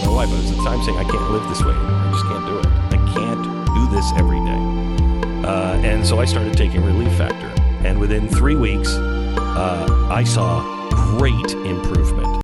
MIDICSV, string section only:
0, 0, Header, 1, 2, 480
1, 0, Start_track
1, 0, Tempo, 1034483
1, 24, Time_signature, 4, 2, 24, 8
1, 5759, End_track
2, 0, Start_track
2, 0, Title_t, "String section"
2, 0, Program_c, 0, 48
2, 22, Note_on_c, 0, 62, 70
2, 22, Note_on_c, 0, 79, 74
2, 23, Note_on_c, 0, 67, 64
2, 23, Note_on_c, 0, 70, 65
2, 1924, Note_off_c, 0, 62, 0
2, 1925, Note_off_c, 0, 67, 0
2, 1925, Note_off_c, 0, 70, 0
2, 1943, Note_on_c, 0, 64, 73
2, 1943, Note_on_c, 0, 69, 69
2, 1944, Note_on_c, 0, 72, 66
2, 3844, Note_off_c, 0, 79, 0
2, 3845, Note_off_c, 0, 64, 0
2, 3845, Note_off_c, 0, 69, 0
2, 3845, Note_off_c, 0, 72, 0
2, 3862, Note_on_c, 0, 70, 64
2, 3862, Note_on_c, 0, 79, 83
2, 3863, Note_on_c, 0, 65, 72
2, 3863, Note_on_c, 0, 74, 69
2, 4813, Note_off_c, 0, 79, 0
2, 4824, Note_on_c, 0, 81, 78
2, 5759, Note_off_c, 0, 65, 0
2, 5759, Note_off_c, 0, 70, 0
2, 5759, Note_off_c, 0, 74, 0
2, 5759, Note_off_c, 0, 81, 0
2, 5759, End_track
0, 0, End_of_file